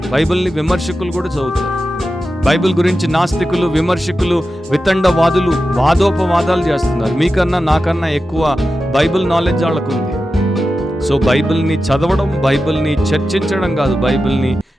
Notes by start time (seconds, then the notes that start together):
Already playing: A#1 A#2
0.02 G#3 D4 G4, cross-stick, closed hi-hat, shaker
0.24 F2, closed hi-hat, shaker
0.46 kick, closed hi-hat, shaker
0.68 D#2 D#3 A#3 C4 G4, kick, cross-stick, closed hi-hat, shaker
0.90 closed hi-hat, shaker
1.12 C4, closed hi-hat, shaker
1.33 A#1 G4, kick, closed hi-hat, shaker
1.55 A#1 A#2 A#3 C4 G4, kick, cross-stick, closed hi-hat, shaker
1.78 closed hi-hat, shaker
1.99 F2 A#3 C4 F4 G4, cross-stick, closed hi-hat, shaker
2.21 D#4, kick, closed hi-hat, shaker
2.43 G2 F3 A#3 C#4, kick, closed hi-hat, shaker
2.65 closed hi-hat, shaker
2.87 F3 A#3 C#4, cross-stick, closed hi-hat, shaker
3.09 C#3, kick, closed hi-hat, shaker
3.31 C2 C3 A#3 E4 G#4, kick, closed hi-hat, shaker
3.53 A#3 E4 G#4, cross-stick, closed hi-hat, shaker
3.75 G2, closed hi-hat, shaker
3.97 kick, closed hi-hat, shaker
4.19 F2 F3 A#3 D#4 G#4, kick, cross-stick, closed hi-hat, shaker
4.41 closed hi-hat, shaker
4.63 closed hi-hat, shaker
4.67 C4
4.85 C2, kick, closed hi-hat, shaker
4.89 G4
5.07 C2 C3 A#3 D#4, kick, cross-stick, closed hi-hat, shaker
5.29 closed hi-hat, shaker
5.51 C2 A#3 D#4 G#4, cross-stick, closed hi-hat, shaker
5.73 F4, kick, closed hi-hat, shaker
5.94 F2 F3 A#3 D#4 G#4, kick, closed hi-hat, shaker
5.99 D#4
6.17 closed hi-hat, shaker
6.38 A#3 D#4 F4 G#4, cross-stick, closed hi-hat, shaker
6.61 C2, kick, closed hi-hat, shaker
6.82 C2 C3 A#3 D#4 F4 G#4, kick, closed hi-hat, shaker
7.04 A#3 D#4 G#4, cross-stick, closed hi-hat, shaker
7.26 C2, closed hi-hat, shaker
7.49 kick, closed hi-hat, shaker
7.70 F2 F3 A#3 D#4 G#4, kick, cross-stick, closed hi-hat
7.92 closed hi-hat
8.14 closed hi-hat
8.35 C2 A#3 D#4 G4 G#4, kick, closed hi-hat
8.58 C2 C3 A#3 D#4 G#4 D#5, kick, cross-stick, closed hi-hat
8.80 C#5, closed hi-hat
9.01 G2 A#3 D#4 G#4 C5, cross-stick, closed hi-hat
9.24 A#4, kick, closed hi-hat
9.44 G#2 F#3 A#3 B3 D#4 F#4 A#4, kick, closed hi-hat
9.48 B4
9.68 G#4, closed hi-hat
9.90 F#3 B3 D#4 F#4, cross-stick, closed hi-hat
10.12 G#2 A#4, kick, closed hi-hat
10.34 G2 G3 A3 B3 F4 A4 B4, kick, closed hi-hat
10.55 B3 D4 F4 A4, cross-stick, closed hi-hat
10.78 D2 F4, closed hi-hat
11.00 A4, kick, closed hi-hat
11.21 F#2 F#3 G#3 A#3 D#4 G#4 A#4, kick, cross-stick, closed hi-hat
11.44 D#5, closed hi-hat
11.66 closed hi-hat
11.87 C#2, kick, closed hi-hat
12.09 C#2 C#3 A#3 D#4 G#4 A#4, kick, cross-stick, closed hi-hat
12.32 C5, closed hi-hat
12.53 F#2 A#3 D#4 G#4 C#5, cross-stick, closed hi-hat
12.75 D#5, kick, closed hi-hat
12.97 F2 F3 G#3 C4 D#4 G4 G#4, kick, closed hi-hat
13.19 closed hi-hat
13.41 C4 D#4 G#4 A#4, cross-stick, closed hi-hat
13.63 C2 C5, kick, closed hi-hat
13.85 A#1 A#2 G3 G#3 C4 D4 G4 D5, kick, closed hi-hat
14.06 G#3 D4 G4 F5, cross-stick, closed hi-hat
14.29 F2, closed hi-hat
14.51 kick, closed hi-hat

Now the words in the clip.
బైబిల్ని విమర్శకులు కూడా చదువుతారు. బైబిల్ గురించి నాస్తికులు విమర్శకులు వితండవాదులు వాదోపవాదాలు చేస్తున్నారు. మీకన్నా నాకన్నా ఎక్కువ బైబిల్ నాలెడ్జ్ వాళ్ళకుంది. సో బైబిల్ని చదవడం బైబిల్ని చర్చించడం కాదు బైబిల్ని